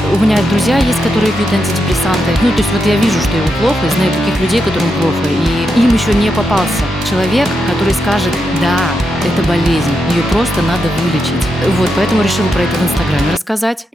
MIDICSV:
0, 0, Header, 1, 4, 480
1, 0, Start_track
1, 0, Key_signature, 1, "minor"
1, 0, Tempo, 442152
1, 882, Time_signature, 4, 2, 24, 8
1, 14513, End_track
2, 0, Start_track
2, 0, Title_t, "Overdriven electric guitar"
2, 0, Program_c, 0, 29
2, 0, Note_on_c, 0, 43, 98
2, 0, Note_on_c, 0, 50, 104
2, 0, Note_on_c, 0, 55, 106
2, 389, Note_off_c, 0, 43, 0
2, 390, Note_off_c, 0, 50, 0
2, 390, Note_off_c, 0, 55, 0
2, 399, Note_on_c, 0, 40, 93
2, 403, Note_on_c, 0, 47, 98
2, 406, Note_on_c, 0, 52, 108
2, 863, Note_off_c, 0, 40, 0
2, 869, Note_off_c, 0, 47, 0
2, 871, Note_off_c, 0, 52, 0
2, 876, Note_on_c, 0, 40, 95
2, 882, Note_on_c, 0, 47, 112
2, 884, Note_on_c, 0, 52, 112
2, 1352, Note_off_c, 0, 40, 0
2, 1355, Note_off_c, 0, 47, 0
2, 1356, Note_off_c, 0, 52, 0
2, 1359, Note_on_c, 0, 42, 91
2, 1361, Note_on_c, 0, 49, 89
2, 1366, Note_on_c, 0, 54, 104
2, 2074, Note_off_c, 0, 42, 0
2, 2075, Note_off_c, 0, 49, 0
2, 2078, Note_off_c, 0, 54, 0
2, 2088, Note_on_c, 0, 40, 89
2, 2090, Note_on_c, 0, 47, 100
2, 2091, Note_on_c, 0, 52, 100
2, 2559, Note_off_c, 0, 40, 0
2, 2560, Note_off_c, 0, 47, 0
2, 2560, Note_off_c, 0, 52, 0
2, 2565, Note_on_c, 0, 43, 78
2, 2569, Note_on_c, 0, 50, 99
2, 2574, Note_on_c, 0, 55, 98
2, 2787, Note_off_c, 0, 43, 0
2, 2795, Note_off_c, 0, 50, 0
2, 2799, Note_off_c, 0, 55, 0
2, 2800, Note_on_c, 0, 43, 99
2, 2808, Note_on_c, 0, 50, 101
2, 2812, Note_on_c, 0, 55, 101
2, 3275, Note_off_c, 0, 43, 0
2, 3279, Note_off_c, 0, 50, 0
2, 3281, Note_off_c, 0, 55, 0
2, 3283, Note_on_c, 0, 40, 95
2, 3287, Note_on_c, 0, 47, 90
2, 3291, Note_on_c, 0, 52, 100
2, 3517, Note_off_c, 0, 40, 0
2, 3519, Note_off_c, 0, 47, 0
2, 3521, Note_off_c, 0, 52, 0
2, 3536, Note_on_c, 0, 43, 98
2, 3544, Note_on_c, 0, 50, 92
2, 3546, Note_on_c, 0, 55, 103
2, 3756, Note_off_c, 0, 55, 0
2, 3762, Note_off_c, 0, 50, 0
2, 3763, Note_off_c, 0, 43, 0
2, 3766, Note_on_c, 0, 48, 92
2, 3769, Note_on_c, 0, 55, 95
2, 3772, Note_on_c, 0, 60, 102
2, 4226, Note_off_c, 0, 48, 0
2, 4226, Note_on_c, 0, 50, 101
2, 4237, Note_off_c, 0, 60, 0
2, 4237, Note_on_c, 0, 62, 99
2, 4238, Note_off_c, 0, 55, 0
2, 4238, Note_on_c, 0, 57, 100
2, 4709, Note_off_c, 0, 50, 0
2, 4714, Note_off_c, 0, 62, 0
2, 4715, Note_off_c, 0, 57, 0
2, 4724, Note_on_c, 0, 40, 94
2, 4731, Note_on_c, 0, 52, 95
2, 4734, Note_on_c, 0, 47, 93
2, 5194, Note_off_c, 0, 40, 0
2, 5198, Note_off_c, 0, 47, 0
2, 5199, Note_on_c, 0, 42, 89
2, 5202, Note_off_c, 0, 52, 0
2, 5202, Note_on_c, 0, 49, 89
2, 5211, Note_on_c, 0, 54, 88
2, 5916, Note_off_c, 0, 42, 0
2, 5918, Note_off_c, 0, 49, 0
2, 5921, Note_on_c, 0, 40, 85
2, 5922, Note_off_c, 0, 54, 0
2, 5926, Note_on_c, 0, 47, 90
2, 5932, Note_on_c, 0, 52, 103
2, 6395, Note_off_c, 0, 40, 0
2, 6396, Note_off_c, 0, 47, 0
2, 6399, Note_on_c, 0, 43, 84
2, 6400, Note_off_c, 0, 52, 0
2, 6401, Note_on_c, 0, 50, 83
2, 6404, Note_on_c, 0, 55, 87
2, 6634, Note_off_c, 0, 43, 0
2, 6637, Note_off_c, 0, 50, 0
2, 6638, Note_on_c, 0, 40, 94
2, 6639, Note_off_c, 0, 55, 0
2, 6644, Note_on_c, 0, 52, 106
2, 6646, Note_on_c, 0, 47, 98
2, 7108, Note_off_c, 0, 52, 0
2, 7115, Note_off_c, 0, 47, 0
2, 7116, Note_off_c, 0, 40, 0
2, 7120, Note_on_c, 0, 45, 86
2, 7121, Note_on_c, 0, 52, 95
2, 7129, Note_on_c, 0, 57, 99
2, 7356, Note_off_c, 0, 45, 0
2, 7357, Note_off_c, 0, 52, 0
2, 7361, Note_off_c, 0, 57, 0
2, 7373, Note_on_c, 0, 43, 88
2, 7375, Note_on_c, 0, 55, 103
2, 7377, Note_on_c, 0, 50, 99
2, 8082, Note_off_c, 0, 43, 0
2, 8084, Note_off_c, 0, 50, 0
2, 8084, Note_off_c, 0, 55, 0
2, 8086, Note_on_c, 0, 40, 86
2, 8088, Note_on_c, 0, 47, 96
2, 8096, Note_on_c, 0, 52, 98
2, 8559, Note_off_c, 0, 40, 0
2, 8560, Note_off_c, 0, 47, 0
2, 8564, Note_off_c, 0, 52, 0
2, 8582, Note_on_c, 0, 40, 91
2, 8582, Note_on_c, 0, 47, 101
2, 8588, Note_on_c, 0, 52, 112
2, 9047, Note_off_c, 0, 40, 0
2, 9047, Note_off_c, 0, 47, 0
2, 9050, Note_off_c, 0, 52, 0
2, 9057, Note_on_c, 0, 42, 92
2, 9060, Note_on_c, 0, 49, 93
2, 9063, Note_on_c, 0, 54, 90
2, 9762, Note_off_c, 0, 42, 0
2, 9765, Note_off_c, 0, 49, 0
2, 9766, Note_on_c, 0, 40, 85
2, 9767, Note_off_c, 0, 54, 0
2, 9777, Note_on_c, 0, 47, 95
2, 9778, Note_on_c, 0, 52, 102
2, 10238, Note_off_c, 0, 40, 0
2, 10242, Note_off_c, 0, 47, 0
2, 10244, Note_off_c, 0, 52, 0
2, 10247, Note_on_c, 0, 43, 96
2, 10247, Note_on_c, 0, 50, 90
2, 10256, Note_on_c, 0, 55, 96
2, 10478, Note_off_c, 0, 50, 0
2, 10479, Note_off_c, 0, 43, 0
2, 10483, Note_off_c, 0, 55, 0
2, 10488, Note_on_c, 0, 40, 93
2, 10495, Note_on_c, 0, 47, 100
2, 10498, Note_on_c, 0, 52, 105
2, 10958, Note_off_c, 0, 40, 0
2, 10960, Note_off_c, 0, 52, 0
2, 10962, Note_off_c, 0, 47, 0
2, 10971, Note_on_c, 0, 45, 81
2, 10973, Note_on_c, 0, 52, 96
2, 10976, Note_on_c, 0, 57, 99
2, 11193, Note_off_c, 0, 45, 0
2, 11197, Note_on_c, 0, 50, 106
2, 11200, Note_on_c, 0, 43, 84
2, 11201, Note_off_c, 0, 52, 0
2, 11202, Note_off_c, 0, 57, 0
2, 11208, Note_on_c, 0, 55, 98
2, 11912, Note_off_c, 0, 50, 0
2, 11913, Note_off_c, 0, 43, 0
2, 11917, Note_off_c, 0, 55, 0
2, 11922, Note_on_c, 0, 40, 90
2, 11925, Note_on_c, 0, 47, 84
2, 11933, Note_on_c, 0, 52, 88
2, 12378, Note_off_c, 0, 40, 0
2, 12380, Note_off_c, 0, 47, 0
2, 12380, Note_off_c, 0, 52, 0
2, 12391, Note_on_c, 0, 40, 87
2, 12393, Note_on_c, 0, 47, 97
2, 12393, Note_on_c, 0, 52, 102
2, 12876, Note_off_c, 0, 40, 0
2, 12876, Note_on_c, 0, 42, 91
2, 12879, Note_off_c, 0, 47, 0
2, 12879, Note_on_c, 0, 49, 98
2, 12880, Note_off_c, 0, 52, 0
2, 12880, Note_on_c, 0, 54, 106
2, 13578, Note_off_c, 0, 42, 0
2, 13581, Note_off_c, 0, 49, 0
2, 13582, Note_on_c, 0, 40, 94
2, 13583, Note_off_c, 0, 54, 0
2, 13585, Note_on_c, 0, 47, 96
2, 13587, Note_on_c, 0, 52, 106
2, 14063, Note_off_c, 0, 40, 0
2, 14064, Note_off_c, 0, 47, 0
2, 14066, Note_off_c, 0, 52, 0
2, 14069, Note_on_c, 0, 43, 96
2, 14079, Note_on_c, 0, 50, 104
2, 14081, Note_on_c, 0, 55, 113
2, 14292, Note_off_c, 0, 43, 0
2, 14293, Note_off_c, 0, 50, 0
2, 14300, Note_off_c, 0, 55, 0
2, 14305, Note_on_c, 0, 43, 98
2, 14306, Note_on_c, 0, 50, 97
2, 14313, Note_on_c, 0, 55, 107
2, 14513, Note_off_c, 0, 43, 0
2, 14513, Note_off_c, 0, 50, 0
2, 14513, Note_off_c, 0, 55, 0
2, 14513, End_track
3, 0, Start_track
3, 0, Title_t, "Picked electric bass"
3, 0, Program_c, 1, 34
3, 0, Note_on_c, 1, 31, 88
3, 355, Note_off_c, 1, 31, 0
3, 403, Note_on_c, 1, 28, 92
3, 849, Note_off_c, 1, 28, 0
3, 880, Note_on_c, 1, 28, 93
3, 1328, Note_off_c, 1, 28, 0
3, 1361, Note_on_c, 1, 30, 91
3, 2039, Note_off_c, 1, 30, 0
3, 2080, Note_on_c, 1, 28, 94
3, 2528, Note_off_c, 1, 28, 0
3, 2562, Note_on_c, 1, 31, 89
3, 2786, Note_off_c, 1, 31, 0
3, 2805, Note_on_c, 1, 31, 101
3, 3251, Note_off_c, 1, 31, 0
3, 3282, Note_on_c, 1, 28, 97
3, 3506, Note_off_c, 1, 28, 0
3, 3530, Note_on_c, 1, 31, 91
3, 3751, Note_off_c, 1, 31, 0
3, 3764, Note_on_c, 1, 36, 92
3, 4211, Note_off_c, 1, 36, 0
3, 4250, Note_on_c, 1, 38, 92
3, 4695, Note_off_c, 1, 38, 0
3, 4726, Note_on_c, 1, 28, 91
3, 5173, Note_off_c, 1, 28, 0
3, 5201, Note_on_c, 1, 30, 85
3, 5881, Note_off_c, 1, 30, 0
3, 5930, Note_on_c, 1, 28, 89
3, 6375, Note_off_c, 1, 28, 0
3, 6413, Note_on_c, 1, 31, 87
3, 6633, Note_off_c, 1, 31, 0
3, 6652, Note_on_c, 1, 28, 89
3, 7096, Note_off_c, 1, 28, 0
3, 7131, Note_on_c, 1, 33, 87
3, 7353, Note_off_c, 1, 33, 0
3, 7380, Note_on_c, 1, 31, 84
3, 8050, Note_off_c, 1, 31, 0
3, 8099, Note_on_c, 1, 28, 87
3, 8540, Note_off_c, 1, 28, 0
3, 8581, Note_on_c, 1, 28, 92
3, 9021, Note_off_c, 1, 28, 0
3, 9058, Note_on_c, 1, 30, 95
3, 9728, Note_off_c, 1, 30, 0
3, 9774, Note_on_c, 1, 28, 89
3, 10216, Note_off_c, 1, 28, 0
3, 10251, Note_on_c, 1, 31, 86
3, 10471, Note_off_c, 1, 31, 0
3, 10491, Note_on_c, 1, 28, 91
3, 10933, Note_off_c, 1, 28, 0
3, 10964, Note_on_c, 1, 33, 89
3, 11187, Note_off_c, 1, 33, 0
3, 11209, Note_on_c, 1, 31, 91
3, 11881, Note_off_c, 1, 31, 0
3, 11919, Note_on_c, 1, 28, 85
3, 12366, Note_off_c, 1, 28, 0
3, 12399, Note_on_c, 1, 28, 91
3, 12845, Note_off_c, 1, 28, 0
3, 12873, Note_on_c, 1, 30, 88
3, 13552, Note_off_c, 1, 30, 0
3, 13594, Note_on_c, 1, 28, 85
3, 14043, Note_off_c, 1, 28, 0
3, 14082, Note_on_c, 1, 31, 85
3, 14304, Note_off_c, 1, 31, 0
3, 14319, Note_on_c, 1, 31, 96
3, 14513, Note_off_c, 1, 31, 0
3, 14513, End_track
4, 0, Start_track
4, 0, Title_t, "Drums"
4, 158, Note_on_c, 9, 51, 72
4, 267, Note_off_c, 9, 51, 0
4, 394, Note_on_c, 9, 51, 99
4, 399, Note_on_c, 9, 38, 110
4, 503, Note_off_c, 9, 51, 0
4, 507, Note_off_c, 9, 38, 0
4, 634, Note_on_c, 9, 51, 78
4, 743, Note_off_c, 9, 51, 0
4, 877, Note_on_c, 9, 36, 103
4, 878, Note_on_c, 9, 49, 94
4, 986, Note_off_c, 9, 36, 0
4, 986, Note_off_c, 9, 49, 0
4, 1119, Note_on_c, 9, 51, 73
4, 1227, Note_off_c, 9, 51, 0
4, 1362, Note_on_c, 9, 51, 105
4, 1366, Note_on_c, 9, 38, 109
4, 1471, Note_off_c, 9, 51, 0
4, 1475, Note_off_c, 9, 38, 0
4, 1601, Note_on_c, 9, 51, 77
4, 1709, Note_off_c, 9, 51, 0
4, 1842, Note_on_c, 9, 51, 105
4, 1951, Note_off_c, 9, 51, 0
4, 2081, Note_on_c, 9, 36, 97
4, 2084, Note_on_c, 9, 51, 64
4, 2190, Note_off_c, 9, 36, 0
4, 2192, Note_off_c, 9, 51, 0
4, 2320, Note_on_c, 9, 51, 87
4, 2325, Note_on_c, 9, 38, 114
4, 2429, Note_off_c, 9, 51, 0
4, 2433, Note_off_c, 9, 38, 0
4, 2560, Note_on_c, 9, 51, 68
4, 2561, Note_on_c, 9, 36, 102
4, 2669, Note_off_c, 9, 51, 0
4, 2670, Note_off_c, 9, 36, 0
4, 2801, Note_on_c, 9, 36, 103
4, 2801, Note_on_c, 9, 51, 87
4, 2910, Note_off_c, 9, 36, 0
4, 2910, Note_off_c, 9, 51, 0
4, 3045, Note_on_c, 9, 51, 67
4, 3154, Note_off_c, 9, 51, 0
4, 3284, Note_on_c, 9, 51, 96
4, 3289, Note_on_c, 9, 38, 115
4, 3393, Note_off_c, 9, 51, 0
4, 3397, Note_off_c, 9, 38, 0
4, 3525, Note_on_c, 9, 36, 104
4, 3525, Note_on_c, 9, 51, 76
4, 3633, Note_off_c, 9, 36, 0
4, 3633, Note_off_c, 9, 51, 0
4, 3766, Note_on_c, 9, 36, 114
4, 3767, Note_on_c, 9, 51, 95
4, 3875, Note_off_c, 9, 36, 0
4, 3875, Note_off_c, 9, 51, 0
4, 4009, Note_on_c, 9, 51, 66
4, 4117, Note_off_c, 9, 51, 0
4, 4245, Note_on_c, 9, 51, 99
4, 4249, Note_on_c, 9, 38, 111
4, 4353, Note_off_c, 9, 51, 0
4, 4358, Note_off_c, 9, 38, 0
4, 4485, Note_on_c, 9, 51, 78
4, 4594, Note_off_c, 9, 51, 0
4, 4722, Note_on_c, 9, 49, 103
4, 4724, Note_on_c, 9, 36, 96
4, 4831, Note_off_c, 9, 49, 0
4, 4832, Note_off_c, 9, 36, 0
4, 4964, Note_on_c, 9, 51, 66
4, 5073, Note_off_c, 9, 51, 0
4, 5208, Note_on_c, 9, 51, 92
4, 5212, Note_on_c, 9, 38, 115
4, 5316, Note_off_c, 9, 51, 0
4, 5321, Note_off_c, 9, 38, 0
4, 5448, Note_on_c, 9, 51, 74
4, 5557, Note_off_c, 9, 51, 0
4, 5691, Note_on_c, 9, 51, 95
4, 5799, Note_off_c, 9, 51, 0
4, 5929, Note_on_c, 9, 36, 88
4, 5929, Note_on_c, 9, 51, 65
4, 6037, Note_off_c, 9, 36, 0
4, 6037, Note_off_c, 9, 51, 0
4, 6167, Note_on_c, 9, 51, 77
4, 6172, Note_on_c, 9, 38, 106
4, 6276, Note_off_c, 9, 51, 0
4, 6280, Note_off_c, 9, 38, 0
4, 6405, Note_on_c, 9, 51, 67
4, 6409, Note_on_c, 9, 36, 103
4, 6514, Note_off_c, 9, 51, 0
4, 6518, Note_off_c, 9, 36, 0
4, 6534, Note_on_c, 9, 38, 34
4, 6642, Note_off_c, 9, 38, 0
4, 6646, Note_on_c, 9, 51, 83
4, 6650, Note_on_c, 9, 36, 95
4, 6754, Note_off_c, 9, 51, 0
4, 6759, Note_off_c, 9, 36, 0
4, 6891, Note_on_c, 9, 51, 64
4, 6999, Note_off_c, 9, 51, 0
4, 7134, Note_on_c, 9, 51, 88
4, 7138, Note_on_c, 9, 38, 114
4, 7242, Note_off_c, 9, 51, 0
4, 7246, Note_off_c, 9, 38, 0
4, 7375, Note_on_c, 9, 51, 66
4, 7376, Note_on_c, 9, 36, 110
4, 7483, Note_off_c, 9, 51, 0
4, 7485, Note_off_c, 9, 36, 0
4, 7616, Note_on_c, 9, 51, 98
4, 7725, Note_off_c, 9, 51, 0
4, 7858, Note_on_c, 9, 51, 65
4, 7966, Note_off_c, 9, 51, 0
4, 8093, Note_on_c, 9, 51, 92
4, 8097, Note_on_c, 9, 38, 106
4, 8201, Note_off_c, 9, 51, 0
4, 8206, Note_off_c, 9, 38, 0
4, 8336, Note_on_c, 9, 51, 67
4, 8445, Note_off_c, 9, 51, 0
4, 8465, Note_on_c, 9, 38, 31
4, 8573, Note_off_c, 9, 38, 0
4, 8577, Note_on_c, 9, 36, 97
4, 8577, Note_on_c, 9, 51, 94
4, 8685, Note_off_c, 9, 51, 0
4, 8686, Note_off_c, 9, 36, 0
4, 8811, Note_on_c, 9, 51, 70
4, 8920, Note_off_c, 9, 51, 0
4, 9043, Note_on_c, 9, 51, 93
4, 9047, Note_on_c, 9, 38, 111
4, 9151, Note_off_c, 9, 51, 0
4, 9155, Note_off_c, 9, 38, 0
4, 9294, Note_on_c, 9, 51, 81
4, 9402, Note_off_c, 9, 51, 0
4, 9531, Note_on_c, 9, 51, 103
4, 9639, Note_off_c, 9, 51, 0
4, 9769, Note_on_c, 9, 51, 63
4, 9771, Note_on_c, 9, 36, 94
4, 9878, Note_off_c, 9, 51, 0
4, 9879, Note_off_c, 9, 36, 0
4, 10004, Note_on_c, 9, 51, 89
4, 10008, Note_on_c, 9, 38, 103
4, 10112, Note_off_c, 9, 51, 0
4, 10117, Note_off_c, 9, 38, 0
4, 10248, Note_on_c, 9, 51, 68
4, 10250, Note_on_c, 9, 36, 100
4, 10356, Note_off_c, 9, 51, 0
4, 10359, Note_off_c, 9, 36, 0
4, 10484, Note_on_c, 9, 51, 83
4, 10488, Note_on_c, 9, 36, 105
4, 10593, Note_off_c, 9, 51, 0
4, 10597, Note_off_c, 9, 36, 0
4, 10729, Note_on_c, 9, 51, 64
4, 10838, Note_off_c, 9, 51, 0
4, 10966, Note_on_c, 9, 51, 86
4, 10970, Note_on_c, 9, 38, 103
4, 11075, Note_off_c, 9, 51, 0
4, 11079, Note_off_c, 9, 38, 0
4, 11207, Note_on_c, 9, 36, 113
4, 11207, Note_on_c, 9, 51, 65
4, 11315, Note_off_c, 9, 36, 0
4, 11315, Note_off_c, 9, 51, 0
4, 11333, Note_on_c, 9, 38, 34
4, 11441, Note_off_c, 9, 38, 0
4, 11444, Note_on_c, 9, 51, 95
4, 11552, Note_off_c, 9, 51, 0
4, 11677, Note_on_c, 9, 51, 59
4, 11785, Note_off_c, 9, 51, 0
4, 11920, Note_on_c, 9, 51, 91
4, 11924, Note_on_c, 9, 38, 110
4, 12028, Note_off_c, 9, 51, 0
4, 12033, Note_off_c, 9, 38, 0
4, 12155, Note_on_c, 9, 51, 64
4, 12263, Note_off_c, 9, 51, 0
4, 12395, Note_on_c, 9, 51, 93
4, 12399, Note_on_c, 9, 36, 99
4, 12503, Note_off_c, 9, 51, 0
4, 12508, Note_off_c, 9, 36, 0
4, 12637, Note_on_c, 9, 51, 65
4, 12745, Note_off_c, 9, 51, 0
4, 12879, Note_on_c, 9, 51, 93
4, 12884, Note_on_c, 9, 38, 101
4, 12988, Note_off_c, 9, 51, 0
4, 12992, Note_off_c, 9, 38, 0
4, 13122, Note_on_c, 9, 51, 75
4, 13231, Note_off_c, 9, 51, 0
4, 13355, Note_on_c, 9, 51, 101
4, 13463, Note_off_c, 9, 51, 0
4, 13596, Note_on_c, 9, 36, 95
4, 13596, Note_on_c, 9, 51, 64
4, 13704, Note_off_c, 9, 36, 0
4, 13704, Note_off_c, 9, 51, 0
4, 13834, Note_on_c, 9, 51, 90
4, 13838, Note_on_c, 9, 38, 101
4, 13942, Note_off_c, 9, 51, 0
4, 13947, Note_off_c, 9, 38, 0
4, 14078, Note_on_c, 9, 36, 96
4, 14083, Note_on_c, 9, 51, 61
4, 14186, Note_off_c, 9, 36, 0
4, 14192, Note_off_c, 9, 51, 0
4, 14318, Note_on_c, 9, 36, 101
4, 14322, Note_on_c, 9, 51, 96
4, 14426, Note_off_c, 9, 36, 0
4, 14431, Note_off_c, 9, 51, 0
4, 14513, End_track
0, 0, End_of_file